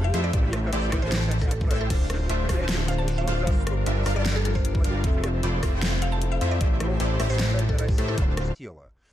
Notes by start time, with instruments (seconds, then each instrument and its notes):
Already playing: analog synth bass F1, supersaw synth A3 E4 F4 C5 G5
0.04 synth pluck F5
0.14 analog synth bass F2, supersaw synth A3 E4 F4 C5 E5, closed hi-hat
0.24 synth pluck D5
0.33 analog synth bass A1, supersaw synth A3 E4 G4 C5 E5, synth pluck D5, kick, closed hi-hat
0.53 cross-stick, closed hi-hat
0.73 analog synth bass A1, supersaw synth A3 E4 G4 C5 D5, closed hi-hat
0.92 analog synth bass A1, supersaw synth A3 E4 G4 C5 E5, kick, cross-stick, closed hi-hat
1.02 analog synth bass A1, supersaw synth A3 E4 G4 C5 A5, synth pluck C5
1.12 snare, closed hi-hat
1.31 closed hi-hat
1.41 synth pluck A4, kick
1.51 synth pluck A4, closed hi-hat
1.61 kick
1.71 analog synth bass A1, supersaw synth A3 E4 G4 C5 E5, synth pluck A4, closed hi-hat
1.81 synth pluck A4
1.88 analog synth bass D1, synth keys D3 D4 F4 C5, supersaw synth A3 D4 F4 C5 F5, harp D4, synth pluck A4, kick, closed hi-hat, crash
2.00 harp F4
2.10 harp A4, cross-stick, closed hi-hat
2.20 harp C5
2.29 analog synth bass D1, supersaw synth A3 D4 F4 C5 E5, harp D4, closed hi-hat
2.40 harp F4
2.49 analog synth bass D1, supersaw synth A3 D4 F4 C5 F5, harp A4, kick, cross-stick, open hi-hat
2.59 analog synth bass D1, supersaw synth A3 D4 F4 C5 A5, harp C5
2.69 harp D4, snare, closed hi-hat
2.79 harp F4
2.86 synth keys D3 D4 F4, harp A4, synth pluck F5, closed hi-hat
2.90 synth keys C5
2.98 harp C5, synth pluck A5
3.08 harp D4, closed hi-hat
3.18 harp F4, synth pluck F5
3.28 analog synth bass D1, supersaw synth A3 D4 F4 C5 F5, harp A4, closed hi-hat
3.38 harp C5
3.45 analog synth bass G1, synth keys G3 D4 F4, supersaw synth G3 D4 F4 A#4 F5, harp D4, kick, closed hi-hat
3.49 synth keys A#4
3.57 harp F4
3.67 harp G4, cross-stick, closed hi-hat
3.77 harp A#4
3.86 analog synth bass G1, supersaw synth G3 D4 F4 A#4 E5, harp D4, closed hi-hat
3.96 harp F4
4.06 analog synth bass G1, supersaw synth G3 D4 F4 A#4 F5, harp G4, cross-stick, open hi-hat
4.16 analog synth bass G1, supersaw synth G3 D4 F4 A#4 A5, harp A#4, synth pluck D5
4.26 harp D4, snare, closed hi-hat
4.36 harp F4, synth pluck A4
4.43 synth keys G3 D4 F4 A#4, harp G4, synth pluck A4, closed hi-hat
4.55 harp A#4, synth pluck C5, kick
4.65 harp D4, closed hi-hat
4.75 harp F4, kick
4.84 analog synth bass G1, supersaw synth G3 D4 F4 A#4 F5, harp G4, closed hi-hat
4.94 harp A#4
5.02 analog synth bass F1, synth keys F3 C4 A4 E5, supersaw synth A3 E4 F4 C5 E5, harp E4, kick, closed hi-hat
5.14 harp F4
5.24 harp A4, cross-stick, closed hi-hat
5.34 harp C5
5.43 analog synth bass F1, supersaw synth A3 E4 F4 C5 D5, harp E4, closed hi-hat
5.53 harp F4
5.63 analog synth bass F1, supersaw synth A3 E4 F4 C5 E5, harp A4, kick, cross-stick, open hi-hat
5.73 analog synth bass F1, supersaw synth A3 E4 F4 C5 G5, harp C5
5.82 harp E4, snare, closed hi-hat
5.92 harp F4
6.00 synth keys F3 C4 A4 E5, harp A4, synth pluck F5, closed hi-hat
6.12 harp C5, synth pluck A5
6.22 harp E4, closed hi-hat
6.32 harp F4, synth pluck F5
6.41 analog synth bass F2, supersaw synth A3 E4 F4 C5 E5, harp A4, closed hi-hat
6.51 harp C5, synth pluck D5
6.59 analog synth bass A1, synth keys A3 E4 G4, supersaw synth A3 E4 G4 E5, harp E4, synth pluck D5, kick, closed hi-hat
6.63 synth keys C5
6.71 harp G4
6.80 harp A4, cross-stick, closed hi-hat
6.90 harp C5
7.00 analog synth bass A1, supersaw synth A3 E4 G4 C5 D5, harp E4, closed hi-hat
7.10 harp G4
7.20 analog synth bass A1, supersaw synth A3 E4 G4 C5 E5, harp A4, cross-stick, open hi-hat
7.30 analog synth bass A1, supersaw synth A3 E4 G4 C5 A5, harp C5, synth pluck C5
7.39 harp E4, snare, closed hi-hat
7.49 harp G4
7.59 harp A4, closed hi-hat
7.69 synth pluck A4, harp C5, kick
7.78 harp E4, synth pluck A4, closed hi-hat
7.88 harp G4, kick
7.97 analog synth bass A2, synth keys A3 E4 G4 C5, supersaw synth A3 E4 G4 C5 E5, harp A4, synth pluck A4, closed hi-hat
8.08 synth pluck A4, harp C5
8.16 analog synth bass D1, synth keys D3 D4 F4, supersaw synth A3 D4 F4 C5 F5, harp D4, synth pluck A4, kick, closed hi-hat
8.20 synth keys C5
8.28 harp F4
8.37 harp A4, cross-stick, closed hi-hat
8.47 harp C5